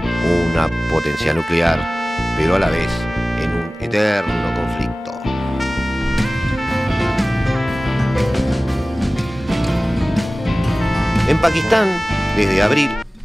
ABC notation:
X:1
M:4/4
L:1/16
Q:"Swing 16ths" 1/4=92
K:Cmix
V:1 name="Muted trumpet"
c4 c4 A2 A6 | G2 G4 z2 A6 z2 | z2 B4 c2 A2 A2 G2 E2- | E2 z12 z2 |
z2 A4 c2 A4 A3 B |]
V:2 name="Clean electric guitar"
[B,Acd]8- [B,Acd]2 [B,Acf]6 | [B,Acd]8- [B,Acd]2 [B,Acf]6 | [C,B,Eda]8- [C,B,Eda]2 [C,B,EAe]6 | [C,B,EAd]8- [C,B,EAd]2 [C,B,EAe]6 |
[A,EGc]8- [A,EGc]2 [A,EGd]6 |]
V:3 name="Fretless electric bass" clef=bass
B,,,3 B,,,3 z B,, z2 F,,, z2 B,,,3 | B,,,3 B,,,3 z B,, z2 B,,,3 B,,, z2 | C,,3 C,,3 z G,,, z2 B,,,3 G,,, z2 | C,,3 C,,3 z G,,, z2 B,,,3 G,,, z2 |
A,,,3 A,,,3 z A,, z2 G,,,3 A,, z2 |]